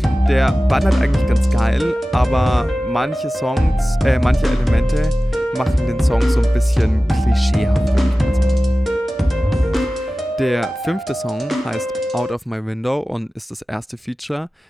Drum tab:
HH |x-----------x-----x--x--x-----x-----x-x-x-x-----|x-----x--x--x-----o-----------------------------|x-----------x-----x--x--x-----x-----x-x-x-x-----|x-----x-----x-----------x-----x-----x-x-x-------|
CP |------------------------x-----------------------|------------------------------------------------|------------------------x-----------------------|------------------------x-----------------------|
SD |------------------------o-----------------------|------------------------------------------------|------------------------o-----------------------|------------------------o-----------------------|
BD |o-----------o-----o-----------o-----------------|---------o--------o-----------------------------|o-----------o-----o-----------o-----------------|---------o--------o--------------------o--------|

HH |x-----------x-----x--x--x-----x-----x-x-x-x-----|x-----x--x--x-----o-----x-----x-----x-----------|x-----------x-----x--x--x-----x-----x-x-x-x-----|
CP |------------------------x-----------------------|------------------------x-----------------------|------------------------x-----------------------|
SD |------------------------o-----------------------|------------------------o-----------------------|------------------------o-----------------------|
BD |o-----------o-----o-----------o-----------------|---------o--------o-----------------------------|------------------------------------------------|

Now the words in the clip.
Der ballert eigentlich ganz geil, aber manche Songs, äh, manche Elemente machen den Song so ein bisschen klischeehaft, würde ich mal sagen. Der fünfte Song heißt Out of My Window und ist das erste Feature.